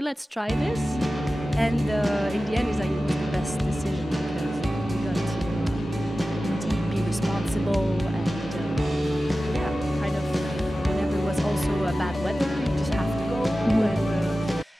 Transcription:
0.48 fingered electric bass D2, distorted electric guitar D3 A3 D4, overdriven electric guitar D3 A3 D4 F#4, kick, closed hi-hat
0.73 fingered electric bass D2, distorted electric guitar A3 D4, overdriven electric guitar A3 D4 F#4, closed hi-hat
1.00 distorted electric guitar D3 A3 D4, overdriven electric guitar D3 A3 D4 F#4, snare, closed hi-hat
1.27 kick, closed hi-hat
1.51 fingered electric bass D2, distorted electric guitar D3 A3 D4, kick, closed hi-hat
1.78 overdriven electric guitar A3 D4 F#4, distorted electric guitar A3 D4, closed hi-hat
2.03 distorted electric guitar D3 A3 D4, overdriven electric guitar D3 A3 D4 F#4, snare, closed hi-hat
2.30 distorted electric guitar A3 D4, overdriven electric guitar A3 D4 F#4, closed hi-hat
2.56 fingered electric bass D2, distorted electric guitar D3 A3 D4, overdriven electric guitar D3 A3 D4 F#4, kick, closed hi-hat
2.81 fingered electric bass D2, distorted electric guitar A3 D4, overdriven electric guitar A3 D4 F#4, closed hi-hat
3.07 distorted electric guitar D3 A3 D4, overdriven electric guitar D3 A3 D4 F#4, snare, closed hi-hat
3.34 kick, closed hi-hat
3.58 fingered electric bass D2, distorted electric guitar D3 A3 D4, kick, closed hi-hat
3.84 overdriven electric guitar A3 D4 F#4, distorted electric guitar A3 D4, closed hi-hat
4.10 distorted electric guitar D3 A3 D4, overdriven electric guitar D3 A3 D4 F#4, snare, closed hi-hat
4.37 distorted electric guitar A3 D4, overdriven electric guitar A3 D4 F#4, closed hi-hat
4.62 fingered electric bass A1, distorted electric guitar A2 E3 A3, overdriven electric guitar A2 E3 G3 C#4 G4, kick, closed hi-hat
4.88 fingered electric bass A1, distorted electric guitar E3 A3, overdriven electric guitar G3 C#4 G4, closed hi-hat
5.13 distorted electric guitar A2 E3 A3, overdriven electric guitar A2 E3 G3 C#4 G4, snare, closed hi-hat
5.41 kick, closed hi-hat
5.65 fingered electric bass A1, distorted electric guitar A2 E3 A3, kick, closed hi-hat
5.90 distorted electric guitar E3 A3, overdriven electric guitar C#4 G4, closed hi-hat
5.95 overdriven electric guitar G3
6.16 distorted electric guitar A2 E3 A3, overdriven electric guitar E3 G3, snare, closed hi-hat
6.20 overdriven electric guitar C#4 G4
6.42 distorted electric guitar E3 A3, overdriven electric guitar G3 C#4 G4, closed hi-hat
6.67 fingered electric bass A1, distorted electric guitar A2 E3 A3, overdriven electric guitar A2 E3 G3 C#4, kick, closed hi-hat
6.72 overdriven electric guitar G4
6.93 fingered electric bass A1, distorted electric guitar E3 A3, overdriven electric guitar C#4 G4, closed hi-hat
6.98 overdriven electric guitar G3
7.19 distorted electric guitar A2 E3 A3, overdriven electric guitar A2 E3 G3 C#4, snare, closed hi-hat
7.24 overdriven electric guitar G4
7.47 kick, closed hi-hat
7.72 fingered electric bass A1, distorted electric guitar A2 E3 A3, kick, closed hi-hat
7.99 distorted electric guitar E3 A3, overdriven electric guitar G3 C#4 G4, kick, closed hi-hat
8.25 distorted electric guitar A2 E3 A3, overdriven electric guitar E3 G3 C#4 G4, snare, closed hi-hat
8.39 snare
8.50 distorted electric guitar E3 A3, overdriven electric guitar G3 C#4 G4, closed hi-hat
8.76 fingered electric bass D2, overdriven electric guitar D3 A3 D4 F#4, distorted electric guitar D3 A3 D4, analog synth pad D4 F#4 C#6, soft synth lead A4, kick, crash
9.03 distorted electric guitar A3 D4, open hi-hat
9.29 fingered electric bass D2, distorted electric guitar D3 A3 D4, snare, open hi-hat
9.54 overdriven electric guitar D3 A3 D4 F#4, distorted electric guitar A3 D4, soft synth lead B4, kick, open hi-hat
9.81 fingered electric bass D2, distorted electric guitar D3 A3 D4, soft synth lead C#5, open hi-hat
10.07 distorted electric guitar A3 D4, open hi-hat
10.33 distorted electric guitar D3 A3 D4, snare, open hi-hat
10.59 fingered electric bass D2, distorted electric guitar A3 D4, kick, open hi-hat
10.84 fingered electric bass D2, overdriven electric guitar D3 A3 D4 F#4, distorted electric guitar D3 A3, soft synth lead D5, analog synth pad B5, kick, open hi-hat
10.88 distorted electric guitar D4
11.11 distorted electric guitar A3 D4, soft synth lead C#5, open hi-hat
11.36 fingered electric bass D2, distorted electric guitar D3 A3 D4, snare, open hi-hat
11.61 overdriven electric guitar D3 A3 D4 F#4, distorted electric guitar A3 D4, kick, open hi-hat
11.87 fingered electric bass D2, distorted electric guitar D3 A3 D4, open hi-hat
12.14 distorted electric guitar A3 D4, soft synth lead D5, open hi-hat
12.38 distorted electric guitar D3 A3 D4, soft synth lead C#5, snare, open hi-hat
12.64 fingered electric bass D2, distorted electric guitar A3 D4, kick, open hi-hat
12.91 fingered electric bass A1, overdriven electric guitar A2 E3 G3 C#4 G4, distorted electric guitar A2 E3 A3, analog synth pad A4 G5 D6, soft synth lead E5, kick, open hi-hat
13.17 distorted electric guitar E3 A3, open hi-hat
13.43 fingered electric bass A1, distorted electric guitar A2 E3 A3, soft synth lead E5, snare, open hi-hat
13.69 overdriven electric guitar A2 E3 G3 C#4 G4, distorted electric guitar E3 A3, kick, open hi-hat
13.95 fingered electric bass A1, distorted electric guitar A2 E3 A3, soft synth lead D5, open hi-hat
14.20 distorted electric guitar E3 A3, open hi-hat
14.47 distorted electric guitar A2 E3 A3, soft synth lead B4, snare, open hi-hat

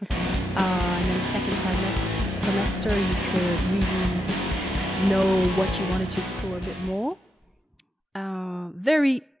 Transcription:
0.10 picked electric bass B0, distorted electric guitar B1 F#2 B2, kick, ride
0.34 picked electric bass B0, distorted electric guitar B1 F#2, kick, ride
0.57 picked electric bass F#1, distorted electric guitar F#2 C#3 F#3, snare, ride
0.80 picked electric bass D1, distorted electric guitar D2 A2 D3, kick, ride
1.04 picked electric bass B0, distorted electric guitar B1 F#2 B2, kick, ride
1.27 ride
1.51 snare, ride
1.74 picked electric bass A1, distorted electric guitar A2 E3 A3, kick, ride
1.97 kick, ride
2.20 picked electric bass B0, distorted electric guitar B1 F#2, kick, ride
2.42 picked electric bass B1, distorted electric guitar B2 F#3 B3, snare, ride
2.66 picked electric bass B0, distorted electric guitar B1 F#2, kick, ride
2.89 picked electric bass F#1, distorted electric guitar F#2 C#3 F#3, kick, ride
3.12 picked electric bass B0, distorted electric guitar B1 F#2 B2, kick, ride
3.35 picked electric bass D1, distorted electric guitar D2 A2 D3, snare, ride
3.58 picked electric bass B0, distorted electric guitar B1 F#2, kick, ride
3.81 picked electric bass B0, distorted electric guitar B1 F#2 B2, kick, crash
4.04 picked electric bass B0, distorted electric guitar B1 F#2, kick, ride
4.08 distorted electric guitar F#2
4.28 picked electric bass F#1, distorted electric guitar F#2 C#3 F#3, snare, ride
4.50 picked electric bass D1, distorted electric guitar D2 A2 D3, kick, ride
4.55 distorted electric guitar D2 A2 D3
4.75 picked electric bass B0, distorted electric guitar B1 B2, kick, ride
4.79 distorted electric guitar F#2 B2
4.98 ride
5.21 snare, ride
5.44 picked electric bass A1, distorted electric guitar A2 E3 A3, kick, ride
5.68 kick, ride
5.92 picked electric bass B0, distorted electric guitar B1 F#2, kick, ride
6.16 picked electric bass B1, distorted electric guitar B2 F#3 B3, snare, ride
6.39 picked electric bass B0, distorted electric guitar B1 F#2, kick, ride
6.62 picked electric bass F#1, distorted electric guitar F#2 C#3 F#3, kick, ride
6.85 picked electric bass D1, distorted electric guitar D2 A2 D3, kick, ride
7.10 picked electric bass B1, distorted electric guitar B2 F#3 B3, snare, ride
7.32 picked electric bass B0, distorted electric guitar B1 F#2 B2, snare
7.45 floor tom

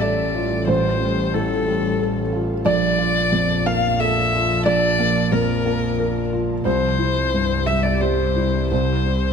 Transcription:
Already playing: felt piano A1 A2 G3 F4 C5 E5, double bass A1, ambient pad G3 F4 A4
0.00 felt piano A4 D5, violin D5
0.35 felt piano F4
0.67 felt piano A1 C5, violin C5
1.01 felt piano G3
1.33 felt piano A2 A4, violin A4
1.66 felt piano G3
2.00 felt piano A4
2.33 felt piano F4
2.65 felt piano A#1 D5, double bass A#1, ambient pad F3 F4 A5, violin D5
2.99 felt piano F4
3.32 felt piano F2
3.66 felt piano A#3 F5, violin F5
3.99 felt piano A4 E5, violin E5
4.33 felt piano F4
4.66 felt piano A#1 D5, violin D5
4.99 felt piano A#3
5.32 felt piano F2 A#4, violin A#4
5.66 felt piano A#3
6.00 felt piano A#4
6.33 felt piano F4
6.65 felt piano C2 C5, double bass C2, ambient pad G3 E4 G4, violin C5
6.99 felt piano E4
7.34 felt piano G2
7.66 felt piano G3 E5, violin E5
7.83 violin D5, felt piano D5
8.01 felt piano G4 C5, violin C5
8.36 felt piano E4
8.71 felt piano C2 C5, violin C5
9.05 felt piano G3

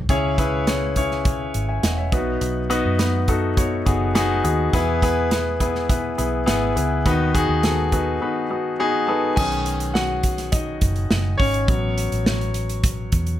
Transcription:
0.09 fingered electric bass C#2, grand piano C#3 C#4 E4 G#4 C#5, kick, closed hi-hat
0.38 grand piano C#4 E4 G#4 B4, kick, closed hi-hat
0.67 grand piano C#4 E4 G#4 C#5, snare, closed hi-hat
0.96 grand piano C#4 E4 G#4 C#5, kick, closed hi-hat
1.11 snare
1.25 kick, closed hi-hat
1.54 fingered electric bass G#1, closed hi-hat
1.69 grand piano E5 G#5
1.83 fingered electric bass E1, grand piano D#5 F#5, snare, closed hi-hat
1.98 grand piano C#5 E5
2.12 fingered electric bass B1, grand piano B2 B3 D#4 F#4 B4, kick, closed hi-hat
2.41 fingered electric bass B1, closed hi-hat
2.70 grand piano B3 D#4 F#4 B4, closed hi-hat
2.85 fingered electric bass F#2
2.99 grand piano B3 D#4 F#4 B4, snare, closed hi-hat
3.28 grand piano B3 D#4 F#4 A4, kick, closed hi-hat
3.57 grand piano B3 D#4 F#4 C#5, kick, closed hi-hat
3.86 fingered electric bass F#1, grand piano B3 D#4 F#4 G#4, kick, closed hi-hat
4.15 grand piano B3 D#4 F#4 G#4, snare, closed hi-hat
4.44 fingered electric bass D#2, grand piano B3 D#4 F#4 G#4, closed hi-hat
4.73 fingered electric bass E2, grand piano E3 B3 E4 G#4 B4, kick, closed hi-hat
5.02 grand piano B3 E4 G#4 B4, kick, closed hi-hat
5.31 grand piano B3 E4 G#4 B4, snare, closed hi-hat
5.60 grand piano B3 E4 G#4 B4, kick, closed hi-hat
5.75 snare
5.89 grand piano B3 E4 G#4 B4, kick, closed hi-hat
6.18 fingered electric bass B1, grand piano B3 E4 G#4 B4, closed hi-hat
6.46 fingered electric bass G#1, grand piano B3 E4 G#4 B4, snare, closed hi-hat
6.76 fingered electric bass C#2, grand piano B3 E4 G#4 B4, closed hi-hat
7.06 fingered electric bass D#2, grand piano D#3 B3 D#4 F#4 B4, kick, closed hi-hat
7.34 grand piano B3 D#4 F#4 G#4, kick, closed hi-hat
7.49 fingered electric bass D#2
7.63 grand piano B3 D#4 F#4 A4, snare, closed hi-hat
7.92 grand piano B3 D#4 F#4 B4, kick, closed hi-hat
8.22 grand piano B3 D#4 F#4 B4
8.50 grand piano B3 D#4 F#4 B4
8.80 grand piano B3 D#4 F#4 G#4
9.07 grand piano B3 D#4 F#4 A4 B4 A5
9.36 fingered electric bass B1, grand piano D#3 B3 C#4 G#4 G#5, kick, crash
9.52 closed hi-hat
9.66 closed hi-hat
9.80 closed hi-hat
9.94 grand piano F#4 F#5, snare
10.23 kick, closed hi-hat
10.38 snare, closed hi-hat
10.52 grand piano D#4 D#5, kick, closed hi-hat
10.81 fingered electric bass F#1, kick, closed hi-hat
10.96 closed hi-hat
11.11 fingered electric bass F#1, snare
11.38 fingered electric bass G#1, grand piano C#4 C#5, kick, open hi-hat
11.54 closed hi-hat
11.68 fingered electric bass A1, grand piano F#3 B3 C#4, kick, closed hi-hat
11.98 closed hi-hat
12.12 fingered electric bass A1, closed hi-hat
12.26 snare
12.41 closed hi-hat
12.54 closed hi-hat
12.69 closed hi-hat
12.84 kick, closed hi-hat
13.12 fingered electric bass E2, kick, closed hi-hat
13.27 closed hi-hat

